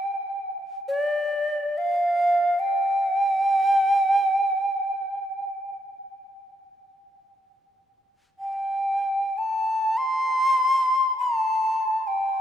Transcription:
Already playing: G5
0.88 C#5
1.00 D5
1.78 F5
2.59 G5
8.39 G5
9.38 A5
9.97 C6
11.18 A5
12.07 G5

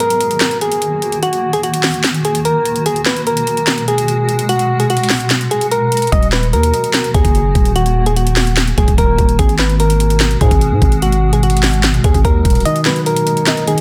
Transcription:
Already playing: D#3 A#3 F#4
0.00 A#4, closed hi-hat
0.10 closed hi-hat
0.21 closed hi-hat
0.31 closed hi-hat
0.40 snare, clap, closed hi-hat
0.51 closed hi-hat
0.61 G#4, closed hi-hat
0.72 closed hi-hat
0.82 closed hi-hat
1.02 closed hi-hat
1.12 closed hi-hat
1.23 F#4, closed hi-hat
1.33 closed hi-hat
1.53 G#4, closed hi-hat
1.63 F#4, closed hi-hat
1.74 closed hi-hat
1.83 snare, clap, open hi-hat
1.94 closed hi-hat
2.04 snare, clap, closed hi-hat
2.14 closed hi-hat
2.25 G#4, closed hi-hat
2.35 closed hi-hat
2.45 A#4, closed hi-hat
2.65 closed hi-hat
2.76 closed hi-hat
2.86 B2 G#3 G#4, closed hi-hat
2.96 closed hi-hat
3.06 B4, snare, clap
3.16 closed hi-hat
3.27 A#4, closed hi-hat
3.37 closed hi-hat
3.47 closed hi-hat
3.57 closed hi-hat
3.67 snare, clap, closed hi-hat
3.78 closed hi-hat
3.88 G#4, closed hi-hat
3.98 closed hi-hat
4.08 closed hi-hat
4.29 closed hi-hat
4.39 closed hi-hat
4.49 F#4, closed hi-hat
4.59 closed hi-hat
4.80 G#4, closed hi-hat
4.90 F#4, closed hi-hat
4.97 closed hi-hat
5.03 closed hi-hat
5.10 snare, clap, open hi-hat
5.20 closed hi-hat
5.30 snare, clap, closed hi-hat
5.41 closed hi-hat
5.51 G#4, closed hi-hat
5.61 closed hi-hat
5.71 A#4, closed hi-hat
5.92 closed hi-hat
5.97 closed hi-hat
6.02 closed hi-hat
6.07 closed hi-hat
6.12 D#1 D#3 A#3 D#5, kick, closed hi-hat
6.23 closed hi-hat
6.32 B4, snare, clap
6.43 closed hi-hat
6.53 D#2 A#4, closed hi-hat
6.63 closed hi-hat
6.74 closed hi-hat
6.84 closed hi-hat
6.94 snare, clap, closed hi-hat
7.04 closed hi-hat
7.14 D#2 G#4, kick, closed hi-hat
7.25 F#1, kick, closed hi-hat
7.35 closed hi-hat
7.55 D#1, kick, closed hi-hat
7.65 closed hi-hat
7.76 F#4, closed hi-hat
7.86 closed hi-hat
8.06 G#4, closed hi-hat
8.16 F#4, closed hi-hat
8.27 closed hi-hat
8.36 snare, clap, open hi-hat
8.47 closed hi-hat
8.57 snare, clap, closed hi-hat
8.67 closed hi-hat
8.78 D#1 G#4, kick, closed hi-hat
8.88 D#1, kick, closed hi-hat
8.98 D#1 A#4, kick, closed hi-hat
9.18 D#1, kick, closed hi-hat
9.29 closed hi-hat
9.39 G#1 B2 G#3 F#4 G#4, kick, closed hi-hat
9.49 closed hi-hat
9.59 B4, snare, clap
9.70 closed hi-hat
9.80 A#4, closed hi-hat
9.90 closed hi-hat
10.00 closed hi-hat
10.10 closed hi-hat
10.20 snare, clap, closed hi-hat
10.31 closed hi-hat
10.41 G#2 G#4, kick, closed hi-hat
10.51 G#1, kick, closed hi-hat
10.61 closed hi-hat
10.72 G#2
10.82 G#1, kick, closed hi-hat
10.92 closed hi-hat
11.02 F#4, closed hi-hat
11.12 closed hi-hat
11.33 G#4, closed hi-hat
11.43 F#4, closed hi-hat
11.50 closed hi-hat
11.57 closed hi-hat
11.63 snare, clap, open hi-hat
11.74 closed hi-hat
11.83 snare, clap, closed hi-hat
11.94 closed hi-hat
12.04 D#2 G#4, kick, closed hi-hat
12.14 G#1, kick, closed hi-hat
12.25 D#2 A#4, kick, closed hi-hat
12.45 D#1, kick, closed hi-hat
12.50 closed hi-hat
12.55 closed hi-hat
12.60 closed hi-hat
12.65 D#3 A#3 D#5, closed hi-hat
12.76 closed hi-hat
12.85 F#3 B4, snare, clap
12.96 closed hi-hat
13.06 A#4, closed hi-hat
13.16 closed hi-hat
13.27 closed hi-hat
13.37 closed hi-hat
13.47 D#5, snare, clap, closed hi-hat
13.57 closed hi-hat
13.67 D#3 G#4, closed hi-hat
13.78 closed hi-hat

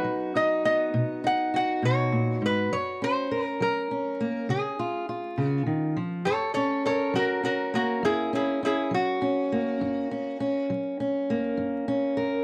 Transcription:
Already playing: B3 D#4 F#4 B4
0.04 F#3
0.35 D#4 D#5
0.65 B3 D#5
0.94 B2
1.24 D#4 F#5
1.54 F#4 F#5
1.82 B2 C#5
2.12 A#2
2.42 G#2
2.46 B4
2.73 F#2 C#5
3.02 C#4 C5
3.31 A#4
3.46 A#4
3.60 F#3 A#4
3.91 C#4
4.20 A#3
4.49 C#3 G#4
4.79 F4
5.09 F4
5.38 C#3
5.46 F#4
5.66 D#3
5.97 F3
6.25 F#2 A4 C#5
6.54 C#4 A4 C#5
6.85 A4 A#4 C#5
7.14 F#3 F#4 A#4
7.43 C#4 F#4 A#4
7.74 A#3 F#4 A#4
8.03 F#2 E4 G#4
8.33 C#4 E4 G#4
8.63 C#4 E4 G#4
8.91 F#3 F#4
9.22 C#4
9.52 A#3
9.81 F#2
10.11 C#4
10.40 C#4
10.70 F#3
11.00 C#4
11.30 A#3
11.57 F#2
11.88 C#4
12.17 A#4

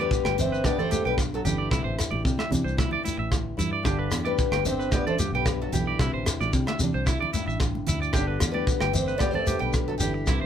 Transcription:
Already playing: G2 D3 B3 D4
0.00 G3 G4 B4
0.11 B3, kick, shekere
0.25 G1 G5, cross-stick, high conga
0.38 D3 C4 D4 C5 E5, closed hi-hat, low conga, shekere
0.52 B4, shekere
0.64 B3 D4 G4 B4 D5, kick, cross-stick, high conga, shekere
0.78 A3 A4 C5 D5, low conga
0.91 G2 B3 G4, closed hi-hat, high conga, shekere
1.05 B1 G3 G4 B4 G5
1.18 kick, cross-stick, shekere
1.34 F#3 F#4 A4
1.45 G1 D4 E4 G4, closed hi-hat, low conga, shekere
1.50 E3
1.58 D5
1.71 C2 C3 E4, kick, cross-stick, shekere
1.84 A1 C5
1.99 cross-stick, closed hi-hat, shekere
2.11 A1 D5, high conga
2.25 C3 G3, kick, shekere
2.38 E5, cross-stick, high conga
2.50 C3 E3 D4, closed hi-hat, low conga, shekere
2.64 C2 C5, shekere
2.77 E4, kick, cross-stick, high conga, shekere
2.91 D5, low conga
3.03 G3 E4, muted nylon-string guitar stroke, closed hi-hat, high conga
3.07 shekere
3.18 A1 E5
3.32 kick, cross-stick, shekere
3.57 G2 E4, closed hi-hat, low conga, shekere
3.73 D5
3.83 G1 G2 D4 G4, kick, cross-stick, shekere
3.87 D3 G4
3.99 B4
4.11 E2, cross-stick, closed hi-hat, shekere
4.25 G3 G4 B4 D5, high conga
4.39 B3, kick, shekere
4.52 G1 G5, cross-stick, high conga
4.64 D3 D4 C5 E5, closed hi-hat, low conga, shekere
4.68 C4
4.79 B4, shekere
4.92 B3 G4 B4 D5, muted nylon-string guitar stroke, kick, cross-stick, high conga, shekere
5.07 A3 A4 C5 D5, low conga
5.18 G2 B3 G4, closed hi-hat, high conga, shekere
5.33 B1 G3 G4 B4 G5
5.46 kick, cross-stick, shekere
5.61 F#3 F#4 A4
5.72 B1 E3 E4 G4, muted nylon-string guitar stroke, closed hi-hat, low conga, shekere
5.87 D5
5.99 C2 C3 E4, kick, cross-stick, shekere
6.14 A1 C5
6.26 cross-stick, closed hi-hat, shekere
6.41 A1 D5, high conga, shekere
6.53 C3 G3, kick, shekere
6.67 E5, cross-stick, high conga
6.79 C3 D4, closed hi-hat, low conga, shekere
6.94 C2 C5
7.06 E4, kick, cross-stick, shekere
7.20 D5, low conga
7.33 G2 G3 E4, closed hi-hat, high conga, shekere
7.48 A1 E5, shekere
7.60 kick, cross-stick, shekere
7.75 high conga
7.87 D2 E4, closed hi-hat, low conga, shekere
8.02 D5, shekere
8.13 G1 D3 D4 G4, muted nylon-string guitar stroke, kick, cross-stick, shekere
8.17 B3 D4
8.27 B4
8.40 E2, cross-stick, closed hi-hat, shekere
8.52 G3 G4 B4 D5, high conga
8.67 kick, shekere
8.71 B3
8.80 G1 G5, cross-stick, high conga
8.93 D3 C4 D4 C5 E5, closed hi-hat, low conga, shekere
9.07 B4, shekere
9.17 B3 G4 B4 D5, kick, cross-stick, high conga, shekere
9.23 G4
9.31 A3 A4 C5, low conga
9.35 D5
9.47 G2 B3 G4, closed hi-hat, high conga, shekere
9.59 B1 G3 G4 B4 G5
9.73 kick, cross-stick, shekere
9.88 F#3 F#4 A4
9.98 G1 E3 D4 E4 G4, closed hi-hat, low conga, shekere
10.14 muted clean electric guitar stroke
10.27 C2 C3 E4, kick, cross-stick, shekere
10.41 C5

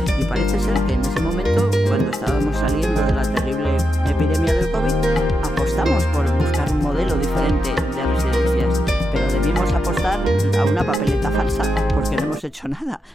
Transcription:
0.06 G1 G3 A#3 F4 D5, kick, shaker
0.21 high conga, shaker
0.33 G3 D4 F4 A#4 C5
0.48 shaker
0.62 shaker
0.74 G3 D4 F4 A#4, high conga, low woodblock, shaker
0.89 kick
1.04 shaker
1.16 D1 G3 D4 F4 A#4 D5, kick, cross-stick, high conga, shaker
1.31 shaker
1.44 G2 G3 D4 F4 A#4
1.58 high conga, shaker
1.72 A#4, shaker
1.84 G#3 D#4 G4 C5, shaker
1.99 G#3 C4 G#4 G5, high conga, low conga
2.13 low woodblock, shaker
2.27 G#1 G4, kick, low conga, shaker
2.40 high conga, shaker
2.54 G#3 D#4 G4 C5
2.68 kick, shaker
2.82 G#4, shaker
2.95 G#3 D#4 C5 G5, high conga, shaker
3.09 kick
3.24 shaker
3.36 G#3 D#4 G4 C5, kick, cross-stick, high conga, low woodblock, shaker
3.52 shaker
3.64 D#2 G#3 D#4 G4 C5
3.79 high conga, shaker
3.93 shaker
4.05 G#3 D#4 G4 C5, kick, shaker
4.20 high conga
4.34 shaker
4.47 D#1 D#3 A#3 C4 F4 A#4, kick, shaker
4.61 high conga, shaker
4.74 D#3 D#4 G4 C5
4.89 shaker
5.03 A#4, shaker
5.15 D#3 D#4 G4 C5, high conga, low woodblock, shaker
5.30 kick
5.44 shaker
5.57 A#1 D#3 D#4 G4 A#4 C5, kick, cross-stick, high conga, shaker
5.72 shaker
5.84 D#2 D#3 D#4 G4 C5
5.98 high conga, shaker
6.13 shaker
6.25 D#3 D#4 G4 C5, shaker
6.40 F4, high conga, low conga
6.54 low woodblock, shaker
6.66 F1 F3 D#4 G4 A#4, kick, low conga, shaker
6.81 high conga, shaker
6.94 F3 C4 D#4 A#4
7.08 kick, shaker
7.23 shaker
7.35 F3 C4 D#4 A#4, high conga, shaker
7.49 kick
7.64 shaker
7.76 F3 C4 D#4 A#4, kick, cross-stick, high conga, low woodblock, shaker
7.92 shaker
8.03 C2 F3 C4 D#4 A#4
8.18 high conga, shaker
8.33 A#4, shaker
8.44 F3 C4 D#4 A#4, shaker
8.60 high conga
8.74 shaker
8.87 G1 G3 A#3 F4 D5, kick, shaker
9.00 high conga, shaker
9.14 G3 D4 F4 A#4 C5
9.29 shaker
9.43 shaker
9.55 G3 D4 F4 A#4, high conga, low woodblock, shaker
9.70 kick
9.84 shaker
9.96 D1 G3 D4 F4 A#4 D5, kick, cross-stick, high conga, shaker
10.12 shaker
10.23 G2 G3 D4 F4 A#4
10.38 high conga, shaker
10.53 A#4, shaker
10.64 G#3 D#4 G4 C5, shaker
10.79 G#3 C4 G#4 G5, high conga, low conga
10.94 low woodblock, shaker
11.07 G#1 G4, kick, low conga, shaker
11.22 high conga, shaker
11.34 G#3 D#4 G4 C5
11.49 kick, shaker
11.63 G#4, shaker
11.75 G#3 D#4 C5 G5, high conga, low woodblock, shaker
11.90 kick
12.05 shaker
12.16 A#3 D4 F4 G#4 D5, cross-stick, high conga, low woodblock, shaker
12.32 shaker

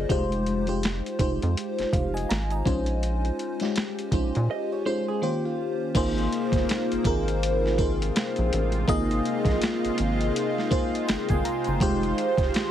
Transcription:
Already playing: A#3 D#4 F4 G#4 A#4 C5
0.09 F1 G#3 D#4 F4 G4 C5, kick, closed hi-hat
0.32 closed hi-hat
0.46 closed hi-hat
0.67 G#3 D#4 F4 G4 C5, closed hi-hat
0.83 finger snap, snare, closed hi-hat
1.06 closed hi-hat
1.19 F1 G#3 D#4 F4 G4 C5, kick, closed hi-hat
1.42 F2, closed hi-hat
1.57 closed hi-hat
1.78 F1, snare, closed hi-hat
1.93 F1 C5 F5, kick, closed hi-hat
2.14 D#5 G#5, closed hi-hat
2.29 G#1 F5 A#5, finger snap, snare, closed hi-hat
2.50 D#5 G#5, closed hi-hat
2.65 A#1 G#3 C#4 D#4 F4 C5, kick, closed hi-hat
2.86 closed hi-hat
3.03 closed hi-hat
3.25 closed hi-hat
3.39 closed hi-hat
3.60 G#3 C#4 D#4 F4 G4, snare, closed hi-hat
3.76 finger snap, snare, closed hi-hat
3.99 closed hi-hat
4.12 A#1 G#3 C#4 D#4 F4 C5, kick, closed hi-hat
4.35 A#2, closed hi-hat
4.51 D#5
4.72 C#5
4.85 G#3 C#4 D#4 F4 C5
5.08 G#4
5.22 D#3 A#3 C#4 F4 G4 C5
5.45 F4
5.94 G#1 C3 G#3 A#3 D#4 F4 G#4 C5, kick, closed hi-hat, crash
6.18 closed hi-hat
6.32 closed hi-hat
6.52 G1, kick, closed hi-hat
6.56 snare
6.69 finger snap, snare, closed hi-hat
6.92 G#1, closed hi-hat
7.04 G#1 A#3 D#4 F4 G#4 A#4, kick, closed hi-hat
7.28 closed hi-hat
7.43 closed hi-hat
7.66 snare
7.78 A#3 D#4 F4 G#4 C5, kick, closed hi-hat
8.02 closed hi-hat
8.16 finger snap, snare, closed hi-hat
8.36 A#1, closed hi-hat
8.53 A1, closed hi-hat
8.72 closed hi-hat
8.86 G#1 A#3 D#4 F4 G#4 C5 D#5, kick, closed hi-hat
9.11 closed hi-hat
9.25 closed hi-hat
9.45 A#1, kick, closed hi-hat
9.49 snare
9.62 finger snap, snare, closed hi-hat
9.85 G#1, closed hi-hat
9.98 G#1, closed hi-hat
10.21 closed hi-hat
10.36 closed hi-hat
10.58 snare
10.70 A#3 D#4 F4 G#4 C5, kick, closed hi-hat
10.95 closed hi-hat
11.08 G1 C5 G5, finger snap, snare, closed hi-hat
11.29 G1 D#5 G#5, kick, closed hi-hat
11.45 F5 A#5, closed hi-hat
11.64 F#1 G5 C6, closed hi-hat
11.80 F1 D#3 G#3 D#4 F4 G4 C5, kick, closed hi-hat
12.03 closed hi-hat
12.18 closed hi-hat
12.37 F1, kick, closed hi-hat
12.42 snare
12.54 finger snap, snare, closed hi-hat

